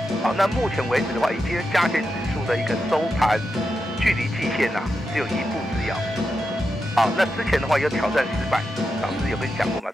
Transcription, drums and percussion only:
0.08 snare loud
0.08 ride medium
0.30 ride medium
0.51 kick loud
0.51 ride loud
0.74 ride medium
0.96 snare loud
0.96 ride loud
1.18 ride medium
1.39 kick loud
1.39 ride loud
1.60 ride medium
1.81 snare loud
1.81 ride loud
2.03 ride medium
2.24 kick medium
2.24 ride medium
2.46 ride medium
2.68 snare loud
2.68 ride loud
2.89 ride medium
3.11 kick loud
3.11 ride medium
3.32 ride medium
3.54 snare loud
3.54 ride loud
3.76 ride medium
3.97 kick loud
3.97 ride medium
4.20 ride medium
4.42 snare loud
4.42 ride loud
4.64 ride medium
4.86 kick loud
4.86 ride loud
5.08 ride medium
5.29 snare loud
5.29 ride loud
5.51 ride medium
5.72 kick loud
5.72 crash medium
5.95 ride medium
6.16 snare loud
6.16 ride loud
6.38 ride medium
6.59 kick loud
6.59 ride medium
6.82 ride medium
7.03 snare loud
7.03 ride loud
7.25 ride medium
7.46 kick loud
7.46 ride medium
7.69 ride medium
7.91 snare loud
7.91 ride loud
8.12 ride medium
8.33 kick medium
8.33 ride medium
8.55 ride medium
8.76 snare loud
8.76 ride loud
8.98 ride medium
9.19 kick loud
9.19 ride medium
9.41 ride medium
9.63 snare loud
9.63 ride loud

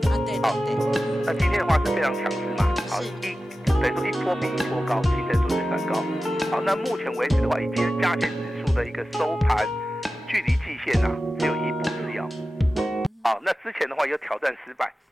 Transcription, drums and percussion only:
0.03 kick loud
0.03 closed hi-hat medium
0.03 shaker medium
0.33 shaker medium
0.49 closed hi-hat medium
0.80 shaker soft
0.93 cross-stick loud
0.93 closed hi-hat medium
0.93 shaker medium
1.24 shaker soft
1.40 kick medium
1.40 closed hi-hat medium
1.40 shaker soft
1.70 kick medium
1.70 shaker soft
1.86 closed hi-hat medium
1.86 shaker medium
2.14 shaker soft
2.31 closed hi-hat medium
2.58 kick medium
2.58 closed hi-hat soft
2.58 shaker soft
2.76 cross-stick loud
2.76 closed hi-hat medium
2.76 shaker medium
3.05 shaker soft
3.22 closed hi-hat medium
3.22 shaker medium
3.51 shaker soft
3.67 kick loud
3.67 closed hi-hat medium
3.67 shaker medium
3.97 shaker soft
4.13 closed hi-hat medium
4.42 closed hi-hat soft
4.42 shaker soft
4.58 cross-stick loud
4.58 closed hi-hat medium
4.58 shaker medium
4.87 shaker soft
5.04 kick medium
5.04 closed hi-hat medium
5.34 kick medium
5.34 shaker soft
5.49 closed hi-hat medium
5.49 shaker medium
5.78 shaker soft
5.93 closed hi-hat medium
5.93 shaker soft
6.22 closed hi-hat soft
6.22 shaker soft
6.40 cross-stick loud
6.40 closed hi-hat medium
6.40 shaker medium
6.68 shaker soft
6.86 closed hi-hat medium
6.86 shaker medium
7.14 shaker soft
7.30 kick loud
7.30 closed hi-hat medium
7.76 closed hi-hat medium
8.21 cross-stick loud
8.21 closed hi-hat medium
8.67 kick medium
8.67 closed hi-hat medium
9.13 closed hi-hat medium
9.41 kick medium
9.58 closed hi-hat medium
10.03 cross-stick loud
10.03 closed hi-hat medium
10.48 kick medium
10.48 closed hi-hat medium
10.93 kick loud
10.93 closed hi-hat medium
11.40 closed hi-hat medium
11.84 cross-stick loud
11.84 closed hi-hat medium
12.31 closed hi-hat medium
12.61 kick medium
12.76 closed hi-hat medium

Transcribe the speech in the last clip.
啊，对对对，嗯，那今天的话是非常强势嘛，好一等于说一波比一波高，形成所谓的三高，好，那目前为止的话，以今天加权指数的一个收盘，距离季线呐只有一步之遥，好，那之前的话有挑战失败，